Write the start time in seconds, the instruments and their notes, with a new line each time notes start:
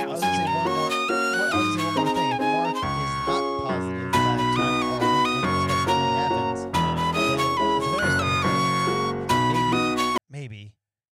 Already playing: upright piano G#3 C#4 F4
0.22 upright piano F#2, tin whistle G#5
0.47 tin whistle A#5
0.65 upright piano A#3 C#4 F#4, tin whistle C#6
0.90 tin whistle D#6
1.08 upright piano A#3 C#4 F#4, tin whistle F6
1.33 tin whistle F#6
1.52 upright piano G#2, tin whistle D#6
1.78 tin whistle C#6
1.96 upright piano C4 D#4 G#4, tin whistle A#5
2.05 tin whistle A#5
2.15 tin whistle A#5
2.31 tin whistle G#5
2.39 upright piano C4 D#4 G#4, tin whistle G#5
2.65 tin whistle A#5
2.75 tin whistle C6
2.82 upright piano C#2, tin whistle C#6
3.26 upright piano C#4 F4 G#4
3.69 upright piano F#2
4.13 upright piano B1 B2, tin whistle B5
4.37 tin whistle B5
4.56 upright piano B3 D#4 F#4, tin whistle D#6
4.82 tin whistle C#6
5.00 upright piano B3 D#4 F#4, tin whistle B5
5.25 tin whistle D#6
5.43 upright piano F#1 F#2, tin whistle C#6
5.68 tin whistle C#6
5.87 upright piano A#3 C#4 F#4, tin whistle A#5
6.30 upright piano A#3 C#4 F#4
6.73 upright piano E1 E2, tin whistle B5
6.96 tin whistle B5
7.13 upright piano G#3 C#4 E4, tin whistle D#6
7.38 tin whistle C#6
7.57 upright piano G#3 C#4 E4, tin whistle B5
7.81 tin whistle C#6
7.99 upright piano F#1, tin whistle F#6
8.03 upright piano F#2
8.19 tin whistle D#6 E6
8.42 upright piano F#1 F#2, tin whistle C#6
8.87 upright piano G#3 A#3 F#4
9.29 upright piano B1 B2, tin whistle B5
9.54 tin whistle B5
9.71 upright piano B3 D#4 F#4, tin whistle D#6
9.97 tin whistle C#6
10.14 upright piano B3 D#4